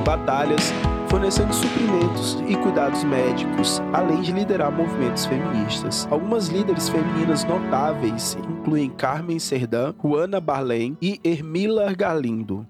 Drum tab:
SD |----o-------o---|----------------|----------------|----------------|
T2 |----------o----o|----------------|----------------|----------------|
BD |o-----o-o-o-----|----------------|----------------|----------------|

SD |----------------|
T2 |----------------|
BD |----------------|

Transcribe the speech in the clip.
batalhas, fornecendo suprimentos e cuidados médicos, além de liderar movimentos feministas. Algumas líderes femininas notáveis incluem Carmen Serdã, Juana Barlém e Ermila Galindo.